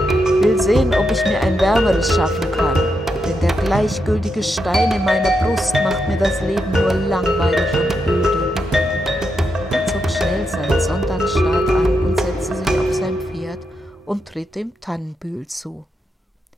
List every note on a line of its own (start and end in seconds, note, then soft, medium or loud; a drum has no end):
0.00 0.10 G#4 medium
0.09 0.25 F#4 medium
0.09 bombo low loud
0.09 djembe slap soft
0.09 djembe slap medium
0.09 djembe bass medium
0.26 0.61 F#4 medium
0.26 cowbell medium
0.26 shekere medium
0.42 bombo rim soft
0.42 cowbell medium
0.42 djembe slap medium
0.42 djembe tone medium
0.42 high conga soft
0.59 bombo rim medium
0.59 high conga medium
0.59 djembe tone medium
0.75 bombo rim soft
0.75 bombo low loud
0.75 cowbell medium
0.75 djembe slap medium
0.75 djembe tone loud
0.75 low conga medium
0.75 djembe bass medium
0.75 shekere medium
0.92 1.16 D#5 loud
0.92 djembe tone medium
0.92 shekere soft
1.09 cowbell medium
1.09 djembe slap medium
1.18 1.25 D#5 medium
1.25 1.58 C#5 loud
1.25 cowbell medium
1.25 djembe slap soft
1.25 high conga medium
1.25 shekere soft
1.42 bombo rim soft
1.42 bombo low loud
1.42 djembe slap medium
1.42 djembe tone medium
1.42 djembe bass medium
1.59 1.76 C#5 medium
1.59 bombo rim medium
1.59 cowbell medium
1.59 djembe tone medium
1.59 shekere soft
1.75 2.01 A#4 loud
1.75 djembe slap medium
1.75 djembe tone loud
1.75 low conga medium
1.75 shekere medium
1.92 bombo rim soft
1.92 cowbell medium
1.92 high conga medium
1.92 djembe tone medium
1.92 shekere soft
2.03 2.09 A#4 medium
2.09 2.57 G#4 medium
2.09 bombo low loud
2.09 djembe slap soft
2.09 djembe slap medium
2.09 djembe bass medium
2.26 cowbell medium
2.26 shekere soft
2.42 bombo rim soft
2.42 cowbell medium
2.42 djembe slap medium
2.42 djembe tone medium
2.42 high conga soft
2.54 2.59 A#4 medium
2.54 djembe tone medium
2.59 2.76 G#4 medium
2.59 bombo rim medium
2.59 high conga medium
2.75 3.72 A#4 medium
2.75 bombo low loud
2.75 cowbell medium
2.75 djembe slap medium
2.75 low conga medium
2.75 djembe bass medium
2.75 shekere medium
2.92 high conga soft
3.07 cowbell medium
3.07 djembe slap loud
3.16 djembe tone medium
3.24 bombo rim soft
3.24 cowbell medium
3.24 djembe slap medium
3.24 high conga medium
3.24 shekere soft
3.42 bombo low loud
3.42 djembe slap soft
3.42 djembe tone medium
3.42 djembe bass medium
3.42 shekere soft
3.49 djembe slap loud
3.58 bombo rim medium
3.58 cowbell medium
3.58 djembe slap soft
3.58 djembe tone medium
3.66 djembe slap medium
3.75 bombo rim soft
3.75 djembe slap medium
3.75 low conga medium
3.75 shekere medium
3.91 cowbell medium
3.91 high conga medium
4.08 bombo low medium
4.08 djembe slap soft
4.08 djembe bass medium
4.25 bombo rim soft
4.25 cowbell medium
4.25 high conga soft
4.25 shekere soft
4.41 cowbell medium
4.41 djembe slap soft
4.41 djembe tone medium
4.41 shekere soft
4.57 bombo rim medium
4.57 djembe slap medium
4.57 djembe slap soft
4.57 high conga medium
4.74 5.09 F#5 loud
4.74 bombo rim soft
4.74 bombo low loud
4.74 cowbell medium
4.74 djembe slap medium
4.74 low conga medium
4.74 djembe bass medium
4.74 shekere medium
4.91 djembe slap medium
4.91 shekere soft
5.08 5.16 D#5 loud
5.08 cowbell medium
5.24 5.56 F#5 loud
5.24 cowbell soft
5.24 djembe slap soft
5.24 high conga medium
5.24 djembe tone medium
5.24 shekere soft
5.41 bombo rim soft
5.41 bombo low loud
5.41 djembe tone medium
5.41 djembe bass medium
5.57 bombo rim medium
5.57 cowbell medium
5.57 djembe slap medium
5.57 shekere soft
5.74 6.26 D#5 loud
5.74 djembe slap medium
5.74 low conga medium
5.74 shekere medium
5.91 bombo rim soft
5.91 cowbell medium
5.91 djembe slap medium
5.91 high conga medium
5.91 shekere soft
6.07 bombo low medium
6.07 djembe slap soft
6.07 djembe bass medium
6.24 6.76 C#5 loud
6.24 cowbell medium
6.24 djembe tone medium
6.24 shekere soft
6.40 bombo rim soft
6.40 cowbell medium
6.40 high conga soft
6.40 djembe tone medium
6.57 bombo rim medium
6.57 djembe slap medium
6.57 high conga medium
6.73 7.26 A#4 loud
6.73 bombo rim soft
6.73 bombo low medium
6.73 cowbell medium
6.73 djembe slap medium
6.73 low conga medium
6.73 djembe bass medium
6.73 shekere medium
6.90 djembe slap medium
6.90 shekere soft
7.08 cowbell medium
7.23 7.42 G#4 medium
7.23 cowbell medium
7.23 djembe slap soft
7.23 high conga medium
7.23 djembe tone medium
7.23 shekere soft
7.40 7.54 A#4 medium
7.40 bombo rim soft
7.40 bombo low loud
7.40 djembe tone medium
7.40 djembe bass medium
7.53 7.57 D#5 medium
7.53 bombo rim medium
7.57 7.72 C#5 medium
7.57 cowbell medium
7.57 djembe slap medium
7.57 shekere soft
7.73 8.04 A#4 loud
7.73 djembe slap medium
7.73 low conga medium
7.73 shekere medium
7.90 bombo rim soft
7.90 cowbell medium
7.90 djembe slap medium
7.90 high conga medium
7.90 shekere soft
8.06 8.23 G#4 medium
8.06 bombo low medium
8.06 djembe slap soft
8.06 djembe bass medium
8.23 8.58 G#4 loud
8.23 cowbell medium
8.23 djembe tone medium
8.23 shekere medium
8.39 bombo rim soft
8.39 cowbell medium
8.39 high conga soft
8.39 djembe tone medium
8.56 djembe slap loud
8.56 high conga medium
8.72 9.04 D#5 loud
8.72 bombo rim soft
8.72 bombo low loud
8.72 cowbell medium
8.72 djembe slap medium
8.72 low conga medium
8.72 djembe bass medium
8.72 shekere medium
8.89 shekere soft
9.05 9.52 C#5 medium
9.05 cowbell medium
9.05 djembe slap medium
9.22 cowbell medium
9.22 djembe slap medium
9.22 djembe slap soft
9.22 high conga medium
9.22 shekere medium
9.39 bombo low loud
9.39 djembe slap loud
9.39 djembe tone medium
9.39 djembe bass medium
9.54 bombo rim medium
9.54 cowbell medium
9.54 shekere soft
9.71 10.14 D#5 loud
9.71 djembe slap medium
9.71 low conga medium
9.71 shekere medium
9.87 bombo rim soft
9.87 djembe slap medium
9.87 high conga medium
9.87 shekere soft
10.04 bombo low loud
10.04 djembe slap soft
10.04 djembe slap medium
10.04 djembe bass medium
10.15 10.21 D#5 medium
10.20 10.52 C#5 medium
10.20 cowbell medium
10.20 djembe slap loud
10.20 shekere medium
10.37 bombo rim soft
10.37 cowbell medium
10.37 djembe tone medium
10.53 bombo rim medium
10.53 high conga medium
10.63 10.70 C#5 medium
10.69 11.22 A#4 medium
10.69 bombo low loud
10.69 cowbell medium
10.69 djembe slap medium
10.69 djembe tone loud
10.69 low conga medium
10.69 djembe bass medium
10.69 shekere medium
10.86 bombo rim soft
10.86 djembe slap soft
10.86 high conga soft
10.86 shekere soft
11.03 cowbell medium
11.03 djembe tone loud
11.19 11.37 G#4 medium
11.19 cowbell medium
11.19 djembe slap soft
11.19 high conga medium
11.19 shekere soft
11.35 11.53 F#4 medium
11.35 bombo rim soft
11.35 bombo low loud
11.35 djembe slap soft
11.35 djembe tone loud
11.35 djembe tone medium
11.35 djembe bass medium
11.53 11.70 G#4 medium
11.53 cowbell medium
11.68 12.31 F#4 medium
11.68 djembe slap medium
11.68 djembe tone loud
11.68 low conga medium
11.68 shekere medium
11.84 cowbell medium
11.84 high conga medium
11.84 djembe tone loud
12.01 bombo low loud
12.01 high conga soft
12.01 djembe bass medium
12.18 cowbell medium
12.18 djembe slap loud
12.18 djembe slap soft
12.18 shekere soft
12.35 cowbell medium
12.35 djembe slap soft
12.35 djembe tone medium
12.50 bombo rim medium
12.50 high conga medium
12.67 12.83 F#4 medium
12.67 bombo low medium
12.67 cowbell medium
12.67 djembe slap loud
12.67 low conga medium
12.67 djembe bass medium
12.67 shekere medium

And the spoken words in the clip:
will sehen, ob ich mir ein wärmeres schaffen kann denn der gleichgültige Stein in meiner Brust macht mir das Leben nur langweilig und öde. Er zog schnell seinen Sonntagsstaat an und setzte sich auf sein Pferd und tritt dem Tannenbühl zu.